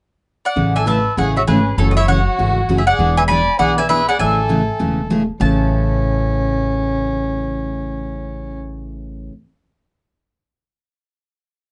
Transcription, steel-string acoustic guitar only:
0.56 0.76 C#3 medium
0.56 0.77 E3 medium
0.56 0.77 A3 medium
0.56 0.77 C#4 medium
0.56 0.77 G#4 medium
0.86 0.98 C#3 medium
0.86 0.98 E3 medium
0.86 0.98 A3 medium
0.86 0.98 C#4 medium
0.86 0.98 G#4 medium
1.17 1.38 C#3 medium
1.17 1.38 E3 medium
1.17 1.38 A3 medium
1.17 1.38 C#4 medium
1.17 1.38 G#4 medium
1.47 1.59 C#3 medium
1.47 1.59 E3 medium
1.47 1.59 A3 medium
1.47 1.59 C#4 medium
1.47 1.59 G#4 medium
1.78 1.98 C#3 soft
1.78 1.98 E3 medium
1.78 1.98 A3 medium
1.78 1.99 C#4 medium
1.78 1.98 F#4 medium
2.08 2.19 C#3 medium
2.08 2.19 E3 medium
2.08 2.20 A3 medium
2.08 2.19 C#4 medium
2.08 2.20 F#4 medium
2.39 2.59 C#3 medium
2.39 2.59 E3 medium
2.39 2.59 A3 medium
2.39 2.59 C#4 medium
2.39 2.59 F#4 medium
2.69 2.80 C#3 medium
2.69 2.80 E3 medium
2.69 2.80 A3 medium
2.69 2.80 C#4 medium
2.69 2.80 F#4 medium
2.99 3.19 E3 medium
2.99 3.19 B3 medium
2.99 3.19 D4 medium
2.99 3.20 G#4 medium
3.29 3.40 E3 medium
3.29 3.41 B3 medium
3.29 3.41 D4 medium
3.29 3.41 G#4 medium
3.60 3.80 E3 medium
3.60 3.80 B3 medium
3.60 3.80 D4 medium
3.60 3.80 G#4 medium
3.89 4.01 E3 medium
3.89 4.01 B3 medium
3.89 4.01 D4 medium
3.89 4.01 G#4 medium
4.19 4.39 C#3 soft
4.19 4.40 E3 medium
4.19 4.40 A3 medium
4.19 4.40 C#4 medium
4.19 4.40 G#4 medium
4.49 4.61 C#3 medium
4.49 4.61 E3 medium
4.49 4.61 A3 medium
4.49 4.61 C#4 medium
4.49 4.61 G#4 medium
4.79 5.00 C#3 medium
4.79 5.00 E3 medium
4.79 5.00 A3 medium
4.79 5.00 C#4 medium
4.79 5.00 G#4 medium
5.10 5.21 C#3 medium
5.10 5.22 E3 medium
5.10 5.22 A3 medium
5.10 5.22 C#4 medium
5.10 5.22 G#4 medium
5.40 9.32 A2 medium
5.40 9.32 C#3 medium
5.40 9.32 E3 medium
5.40 9.32 A3 medium
5.40 9.33 C#4 medium

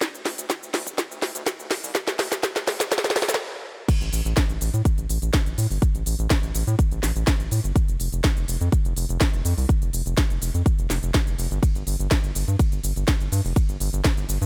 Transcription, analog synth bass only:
0.14 0.22 D2 medium
0.26 0.35 D2 loud
0.38 0.46 D2 medium
0.62 0.71 D2 medium
0.74 0.83 D2 loud
0.87 0.95 D1 medium
1.11 1.19 D2 medium
1.22 1.31 D2 loud
1.35 1.43 D2 medium
1.59 1.67 D2 medium
1.71 1.80 D1 loud
1.83 1.92 C2 medium
2.08 2.16 D2 medium
2.19 2.28 D2 loud
2.32 2.40 D2 medium
2.56 2.64 D2 medium
2.67 2.76 D2 loud
2.80 2.88 D1 medium
3.04 3.12 D2 medium
3.16 3.25 D2 loud
3.29 3.37 D2 loud
4.01 4.09 A1 medium
4.13 4.22 A1 medium
4.25 4.33 A1 medium
4.50 4.58 A1 medium
4.61 4.70 A1 loud
4.74 4.82 A2 medium
4.98 5.06 A1 medium
5.09 5.18 A1 loud
5.22 5.30 A1 loud
5.46 5.54 A1 medium
5.58 5.67 A2 loud
5.71 5.79 G1 medium
5.95 6.03 A1 medium
6.06 6.15 A1 medium
6.19 6.27 A1 loud
6.43 6.51 A1 medium
6.55 6.64 A1 loud
6.67 6.75 A2 medium
6.92 7.00 A1 medium
7.03 7.12 A1 loud
7.16 7.24 A1 loud
7.40 7.48 A1 medium
7.51 7.60 A2 loud
7.64 7.72 G1 medium
7.88 7.96 F1 medium
8.00 8.09 F1 medium
8.13 8.21 F1 loud
8.37 8.45 F1 medium
8.48 8.57 F1 loud
8.61 8.69 F2 medium
8.85 8.93 F1 medium
8.97 9.06 F1 loud
9.09 9.17 F1 loud
9.33 9.42 F1 medium
9.45 9.54 F2 loud
9.58 9.66 C2 medium
9.82 9.90 F1 medium
9.93 10.02 F1 medium
10.06 10.14 F1 loud
10.30 10.38 F1 medium
10.42 10.51 F1 loud
10.54 10.63 F2 medium
10.79 10.87 F1 medium
10.90 10.99 F1 loud
11.03 11.11 F1 loud
11.27 11.35 F1 medium
11.38 11.47 F1 loud
11.51 11.59 G1 medium
11.75 11.83 G1 medium
11.87 11.96 G1 medium
11.99 12.08 G1 loud
12.24 12.32 G1 medium
12.35 12.44 G1 loud
12.48 12.56 G2 medium
12.72 12.80 G1 medium
12.84 12.93 G1 loud
12.96 13.04 G1 loud
13.21 13.29 G1 medium
13.32 13.41 G2 loud
13.45 13.53 F1 loud
13.69 13.77 G1 medium
13.80 13.89 G1 medium
13.93 14.01 G1 medium
14.17 14.25 G1 medium
14.29 14.38 G1 loud
14.41 14.46 G2 medium

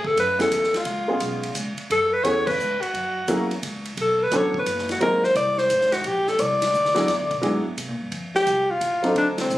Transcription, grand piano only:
0.38 0.49 A3 medium
0.38 0.50 B3 medium
0.38 0.50 C#4 medium
0.38 0.50 E4 medium
0.38 0.50 G#4 medium
1.08 1.52 G#3 medium
1.08 1.53 B3 medium
1.08 1.53 C#4 medium
1.08 1.53 F4 medium
1.08 1.53 G#4 medium
2.23 2.44 A3 medium
2.23 2.44 B3 medium
2.23 2.44 C#4 medium
2.23 2.45 E4 medium
2.23 2.45 G#4 medium
3.28 3.48 F#3 medium
3.28 3.49 A#3 medium
3.28 3.49 C#4 medium
3.28 3.49 E4 medium
3.28 3.49 G#4 medium
4.32 4.52 F#3 medium
4.32 4.52 B3 medium
4.32 4.52 C#4 medium
4.32 4.53 D4 medium
4.32 4.53 A4 medium
5.01 5.21 F#3 medium
5.01 5.21 A#3 medium
5.01 5.21 C4 medium
5.01 5.22 D#4 medium
5.01 5.22 G#4 medium
6.95 7.06 F#3 medium
6.95 7.06 B3 medium
6.95 7.07 D4 medium
6.95 7.07 E4 medium
6.95 7.07 G#4 medium
7.42 7.62 F#3 medium
7.42 7.63 B3 medium
7.42 7.63 D4 medium
7.42 7.63 E4 medium
7.42 7.63 G#4 medium
9.03 9.47 F#3 medium
9.03 9.48 C4 medium
9.03 9.48 D4 medium
9.03 9.48 D#4 medium
9.03 9.48 A4 medium

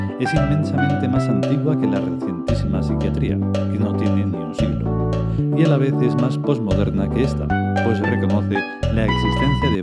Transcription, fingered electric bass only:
0.37 0.49 C2 medium
0.50 1.12 G2 medium
1.16 2.18 C3 medium
2.49 2.61 G1 medium
2.63 3.24 D2 medium
3.28 4.30 G2 medium
4.60 4.73 D2 medium
4.73 5.35 A1 medium
5.38 6.40 D3 medium
6.71 6.84 G1 medium
6.85 7.46 D2 medium
7.50 8.52 G2 medium
8.83 8.95 E1 medium
8.97 9.58 B1 medium
9.62 9.75 E2 medium

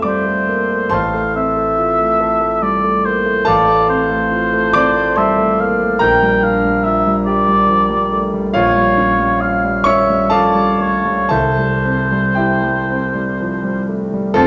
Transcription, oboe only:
0.06 0.95 C5 medium
0.94 1.35 F5 medium
1.36 2.64 E5 medium
2.63 3.07 D5 medium
3.05 3.47 C5 medium
3.48 3.89 D5 medium
3.89 5.19 C5 medium
5.18 5.62 E5 medium
5.60 6.00 F5 medium
6.01 6.45 G5 medium
6.43 6.85 F5 medium
6.84 7.14 E5 medium
7.26 8.25 D5 medium
8.55 9.43 C#5 medium
9.41 9.87 F5 medium
9.85 10.34 E5 medium
10.33 10.83 D5 medium
10.81 11.31 C#5 medium
11.31 13.84 C5 medium
14.36 14.46 A5 medium

